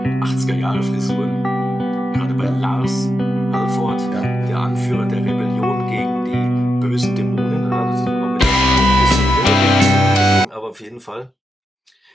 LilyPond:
<<
  \new Staff \with { instrumentName = "Violin" } { \time 6/8 \key c \lydian \tempo 4. = 57 r2. | r2. | r2. | r2. |
b''4. g''4 fis''8 | }
  \new Staff \with { instrumentName = "Clean electric guitar" } { \time 6/8 \key c \lydian r2. | r2. | r2. | r2. |
c''4 e''4 a'4 | }
  \new Staff \with { instrumentName = "Clean electric guitar" } { \time 6/8 \key c \lydian c4 g8 b8 g'8 b8 | c4 g8 b8 g'8 b8 | b,4 g8 b8 fis'8 b8 | b,4 g8 b8 fis'8 b8 |
c8 b8 g8 e'4 g8 | }
  \new Staff \with { instrumentName = "Distorted electric guitar" } { \clef bass \time 6/8 \key c \lydian r2. | r2. | r2. | r2. |
<c g c'>8 <c g>8 <c g>8 <c g c'>8 <c g>8 r8 | }
  \new Staff \with { instrumentName = "Picked electric bass" } { \clef bass \time 6/8 \key c \lydian r2. | r2. | r2. | r2. |
c,4. g,4. | }
  \new DrumStaff \with { instrumentName = "Drums" } \drummode { \time 6/8 r4. r4. | r4. r4. | r4. r4. | r4. r4. |
<cymc bd sn>8 cymr8 <cymr sn>8 cymr8 <cymr sn>8 cymr8 | }
>>